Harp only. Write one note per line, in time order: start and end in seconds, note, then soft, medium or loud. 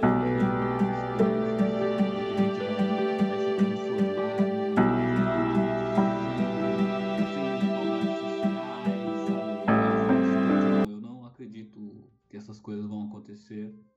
0.00 0.60 G4 medium
0.00 3.53 A4 medium
0.22 2.59 B4 medium
0.42 0.81 G5 soft
0.61 1.20 G4 medium
0.82 1.99 G5 soft
1.21 1.80 G4 medium
1.61 3.97 D5 medium
1.81 2.39 G4 medium
2.00 2.77 G5 medium
2.40 2.97 G4 medium
2.60 6.38 B4 medium
2.79 3.18 G5 medium
2.98 3.56 G4 medium
3.19 4.37 G5 medium
3.57 4.16 G4 medium
3.98 4.80 D5 medium
4.17 4.97 G4 medium
4.38 8.28 G5 medium
4.77 5.36 E4 medium
4.98 7.41 G4 medium
5.18 5.56 E5 medium
5.37 5.97 E4 medium
5.57 6.78 E5 soft
5.98 6.58 E4 medium
6.39 8.85 B4 soft
6.60 7.20 E4 medium
6.80 7.61 E5 soft
7.21 7.82 E4 medium
7.42 10.85 G4 medium
7.62 8.03 E5 soft
7.84 8.44 E4 medium
8.04 9.26 E5 soft
8.46 9.06 E4 medium
8.86 9.71 B4 soft
9.07 10.85 E4 medium
9.27 10.85 E5 soft
9.69 10.47 A4 medium
10.48 10.85 A4 medium
10.69 10.85 C5 medium